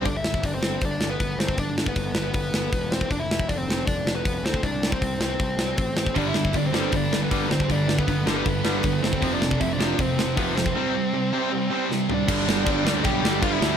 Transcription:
<<
  \new Staff \with { instrumentName = "Lead electric guitar" } { \time 4/4 \key g \mixolydian \tempo 4 = 157 <d' d''>16 <e' e''>8. <d' d''>16 <c' c''>8. <d' d''>8. <b b'>8. <c' c''>8 | <d' d''>8. <b b'>8. <b b'>2 <c' c''>8 | <d' d''>16 <e' e''>8. <d' d''>16 <c' c''>8. <d' d''>8. <b b'>8. <c' c''>8 | <d' d''>8. <c' c''>8. <c' c''>2 <c' c''>8 |
<d' d''>16 <e' e''>8. <d' d''>16 <c' c''>8. <d' d''>8. <b b'>8. <c' c''>8 | <d' d''>8. <b b'>8. <b b'>2 <c' c''>8~ | <c' c''>16 <d' d''>8. <e' e''>16 <d' d''>8. <c' c''>4 <b b'>8 <c' c''>8~ | <c' c''>2. r8 <d' d''>8~ |
<d' d''>2 <g' g''>4 <f' f''>16 <e' e''>8. | }
  \new Staff \with { instrumentName = "Distorted electric guitar" } { \clef bass \time 4/4 \key g \mixolydian r1 | r1 | r1 | r1 |
<g, d g>1 | <g, d g>1 | <f, c f>1 | <c g c'>1 |
<g, d g>2 <g, d g>2 | }
  \new Staff \with { instrumentName = "Overdriven electric guitar" } { \clef bass \time 4/4 \key g \mixolydian r1 | r1 | r1 | r1 |
<g, d g>8 <g, d>8 <g, d>8 <g, d g>8 <g, d>8 <g, d>8 <g, d g>8 <g, d>8 | <g, d>8 <g, d>8 <g, d>8 <g, d g>8 <g, d>8 <g, d g>8 <g, d>8 <g, d>8 | <f, c f>8 <f, c>8 <f, c>8 <f, c f>8 <f, c>8 <f, c>8 <f, c f>8 <f, c>8 | <c g c'>8 <c g>8 <c g>8 <c g c'>8 <c g>8 <c g c'>8 <c g>8 <c g>8 |
<g, d g>8 <g, d g>8 <g, d g>8 <g, d g>8 <g, d g>8 <g, d g>8 <g, d g>8 <g, d g>8 | }
  \new Staff \with { instrumentName = "Overdriven electric guitar" } { \clef bass \time 4/4 \key g \mixolydian r1 | r1 | r1 | r1 |
<g, d g>8 <g, d>8 <g, d>8 <g, d g>8 <g, d>8 <g, d>8 <g, d g>8 <g, d>8 | <g, d>8 <g, d>8 <g, d>8 <g, d g>8 <g, d>8 <g, d g>8 <g, d>8 <g, d>8 | <f, c f>8 <f, c>8 <f, c>8 <f, c f>8 <f, c>8 <f, c>8 <f, c f>8 <f, c>8 | <c g c'>8 <c g>8 <c g>8 <c g c'>8 <c g>8 <c g c'>8 <c g>8 <c g>8 |
<g, d g>8 <g, d g>8 <g, d g>8 <g, d g>8 <g, d g>8 <g, d g>8 <g, d g>8 <g, d g>8 | }
  \new Staff \with { instrumentName = "Picked electric bass" } { \clef bass \time 4/4 \key g \mixolydian g,,8 g,,8 g,,8 g,,8 g,,8 g,,8 g,,8 g,,8 | g,,4 g,,8 g,,8 g,,8 g,,8 e,,4 | f,,8 f,,8 f,,8 f,,8 f,,8 f,,8 f,,8 d,8 | c,4 c,8 c,8 c,8 c,8 a,,4 |
g,,8 g,,8 g,,8 g,,8 g,,8 g,,8 g,,8 g,,8 | g,,4 g,,8 g,,8 g,,8 g,,8 g,,4 | f,,8 f,,8 f,,8 f,,8 f,,8 f,,8 f,,8 f,,8 | r1 |
g,,8 g,,8 g,,8 d,8 b,,8 g,,8 g,8 d,8 | }
  \new DrumStaff \with { instrumentName = "Drums" } \drummode { \time 4/4 <hho bd>8 sn16 bd16 <hho bd>8 sn8 <hho bd>8 sn8 <hho bd>8 sn16 bd16 | <hho bd>8 sn16 bd16 <hho bd>8 sn8 <hho bd>8 sn8 <hho bd>8 sn16 bd16 | <hho bd>8 sn16 bd16 <hho bd>8 sn8 <hho bd>8 sn8 <hho bd>8 sn16 bd16 | <hho bd>8 sn16 bd16 <hho bd>8 sn8 <hho bd>8 sn8 <hho bd>8 sn16 bd16 |
<hho bd>8 sn16 bd16 <hho bd>8 sn8 <hho bd>8 sn8 <hho bd>8 sn16 bd16 | <hho bd>8 sn16 bd16 <hho bd>8 sn8 <hho bd>8 sn8 <hho bd>8 sn16 bd16 | <hho bd>8 sn16 bd16 <hho bd>8 sn8 <hho bd>8 sn8 <hho bd>8 sn16 bd16 | r4 r4 r4 sn8 tomfh8 |
<cymc bd>8 sn8 <cymc bd>8 sn8 <cymc bd>8 sn8 <cymc bd>8 sn8 | }
>>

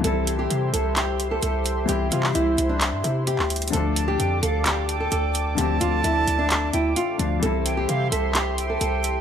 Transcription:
<<
  \new Staff \with { instrumentName = "Flute" } { \time 4/4 \key c \mixolydian \tempo 4 = 130 r1 | r1 | r8 a''8 g''8 f''4 g''4. | a''2~ a''8 g''4 f''8 |
r8 g''8 f''8 e''4 g''4. | }
  \new Staff \with { instrumentName = "Analog synth pad" } { \time 4/4 \key c \mixolydian <g' c'' e'' c'''>1~ | <g' c'' e'' c'''>1 | <a' d'' a'' d'''>1~ | <a' d'' a'' d'''>1 |
<g' c'' e'' c'''>1 | }
  \new Staff \with { instrumentName = "Nylon-string guitar" } { \time 4/4 \key c \mixolydian a'8. g'8. a'8 g'8. a'16 a'4 | g'8 f'8 e'8. d'8. e'8 g'4 | a'8. g'8. a'8 g'8. a'16 a'4 | g'8 f'8 e'8. d'8. e'8 f'4 |
a'8. g'8. a'8 g'8. a'16 a'4 | }
  \new Staff \with { instrumentName = "Felt piano" } { \clef bass \time 4/4 \key c \mixolydian <e g c' e'>1 | <e g c' e'>1 | <d f a d'>1 | <d f a c'>2.~ <d f a c'>8 <d f a d'>8 |
<e g c' e'>1 | }
  \new Staff \with { instrumentName = "808-style bass" } { \clef bass \time 4/4 \key c \mixolydian c,4 c8 c,4. c,4 | c,8 c8 c,8 c,8. g,16 c8. d,8. | d,4 f,8 d,4. d,4 | d,8 d,8 d,8 d,4 d,8 r8 d,8 |
c,4 c8 c,4. c,4 | }
  \new DrumStaff \with { instrumentName = "Drums" } \drummode { \time 4/4 hh8 hh8 hh8 hh8 <hc hh>8 hh8 hh8 hh8 | hh8 hh16 hc16 hh8 hh8 <hc hh>8 hh8 hh16 hc16 <hh hho>32 hh32 hh32 hh32 | hh8 hh8 hh8 hh8 <hc hh>8 hh8 hh8 hh8 | hh8 hh8 hh8 hh8 <hc hh>8 hh8 hh8 hh8 |
hh8 hh8 hh8 hh8 <hc hh>8 hh8 hh8 hh8 | }
>>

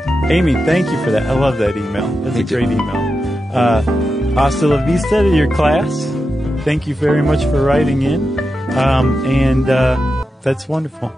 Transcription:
<<
  \new Staff \with { instrumentName = "Electric slide guitar" } { \time 4/4 \key g \major \tempo 4 = 94 bes''16 f''16 c''16 f''16 d''16 bes'16 d''16 c''16 f'16 c''16 a'8 r4 | r16 b''16 a''16 g''2 d''8 e''8 b'16~ | b'8 c''2 r4. | r4 d''16 a'16 d''16 a'16 g'4 r4 | }
  \new Staff \with { instrumentName = "Harmonica" } { \time 4/4 \key g \major r1 | r1 | r1 | r2. g'16 a'16 b'8 | }
  \new Staff \with { instrumentName = "Reed electric piano" } { \time 4/4 \key g \major << { r1 | r1 | r2. fis''16 e''16 d''8 | r1 | } \\ { r16 <a c' e' fis'>16 r16 <a c' e' fis'>4~ <a c' e' fis'>16 r4 <a c' e' fis'>8. r16 | <a b d' f'>16 r16 <a b d' g'>8. r16 <a b d' g'>16 r16 <a b d' g'>4~ <a b d' g'>16 r8. | r16 <a c' e' fis'>16 r16 <a c' e' fis'>4~ <a c' e' fis'>16 r4 <a c' e' fis'>8. r16 | <a b d' f'>16 r16 <a b d' g'>8. r16 <a b d' f'>16 r16 <a b d' g'>4~ <a b d' g'>16 r8. | } >> }
  \new Staff \with { instrumentName = "Clean electric guitar" } { \time 4/4 \key g \major <d fis c' e'>16 r8 <fis c' e'>16 r8 <d fis c' e'>16 r16 <d fis c' e'>16 r8. <d fis c' e'>16 r16 <d fis c' e'>16 r16 | <g b f' a'>16 r8 <b f' a'>16 r8 <g b f' a'>16 r16 <g b f' a'>16 r8. <g b f' a'>16 r16 <g b f' a'>16 r16 | <d fis c' e'>16 r8 <fis c' e'>16 r8 <d fis c' e'>16 r16 <d fis c' e'>16 r8. <d fis c' e'>16 r16 <d fis c' e'>16 r16 | <g b f' a'>16 r8 <b f' a'>16 r8 <g b f' a'>16 r16 <g b f' a'>16 r8. <g b f' a'>16 r16 <g b f' a'>16 r16 | }
  \new Staff \with { instrumentName = "Fingered electric bass" } { \clef bass \time 4/4 \key g \major d,4 d8. a,,8 r16 fis,8 r16 fis,8. | g,,4 g,8. d,8 r16 b,,8 r16 a,,8. | d,4 d8. a,,8 r16 fis,8 r16 d,16 b,,16 a,,16 | g,,4 g,8. d,8 r16 b,,8 r16 b,,8. | }
>>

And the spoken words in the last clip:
Amy, thank you for that. I love that email. That's Me a too. great email. Uh, hasta la vista to your class. Thank you very much for writing in. Um, and uh, that's wonderful.